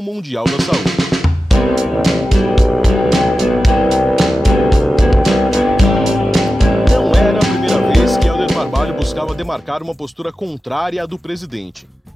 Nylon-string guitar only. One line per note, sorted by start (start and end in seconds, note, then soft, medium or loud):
1.51 2.31 C3 medium
1.51 2.31 G3 medium
1.51 2.32 B3 medium
1.51 2.34 E4 medium
2.31 2.86 G3 medium
2.31 2.86 B3 medium
2.31 2.88 E4 medium
2.85 3.10 C3 medium
2.85 3.11 G3 medium
2.85 3.12 B3 medium
2.85 3.13 E4 medium
3.11 3.37 C3 medium
3.11 3.38 G3 medium
3.11 3.39 B3 medium
3.11 3.40 E4 medium
3.38 3.64 C3 medium
3.38 3.65 G3 medium
3.38 3.66 B3 medium
3.42 3.67 E4 medium
3.65 4.43 C3 medium
3.65 4.45 G3 medium
3.65 4.46 B3 medium
3.65 4.48 E4 medium
4.44 4.96 C3 medium
4.44 4.98 G3 medium
4.44 4.99 B3 medium
4.44 5.01 E4 medium
4.97 5.23 C3 medium
4.97 5.25 G3 medium
4.97 5.26 B3 medium
4.97 5.27 E4 medium
5.24 5.50 C3 medium
5.24 5.52 G3 medium
5.24 5.53 B3 medium
5.28 5.54 E4 medium
5.51 5.79 C3 medium
5.51 5.78 G3 medium
5.51 5.80 B3 medium
5.55 5.80 E4 medium
5.78 6.58 A2 medium
5.78 6.60 G3 medium
5.78 6.62 C4 medium
5.78 6.63 E4 medium
6.59 7.12 A2 medium
6.59 7.14 G3 medium
6.59 7.15 C4 medium
6.59 7.17 E4 medium
7.13 7.39 A2 medium
7.13 7.40 G3 medium
7.13 7.42 C4 medium
7.13 7.42 E4 medium
7.40 7.65 A2 medium
7.40 7.66 G3 medium
7.40 7.68 C4 medium
7.40 7.69 E4 medium
7.66 7.94 A2 medium
7.66 7.94 G3 medium
7.66 7.95 C4 medium
7.70 7.95 E4 medium
7.94 8.73 C3 medium
7.94 8.74 G3 medium
7.94 8.76 B3 medium
7.94 8.77 E4 medium
8.73 9.27 C3 medium
8.73 9.28 G3 medium
8.73 9.30 B3 medium
8.73 9.30 E4 medium
9.27 9.53 C3 medium
9.27 9.55 G3 medium
9.27 9.56 B3 medium
9.27 9.57 E4 medium
9.54 9.80 C3 medium
9.54 9.81 G3 medium
9.54 9.82 B3 medium
9.54 9.84 E4 medium
9.81 10.09 C3 medium
9.81 10.09 G3 medium
9.81 10.10 B3 medium
9.85 10.11 E4 medium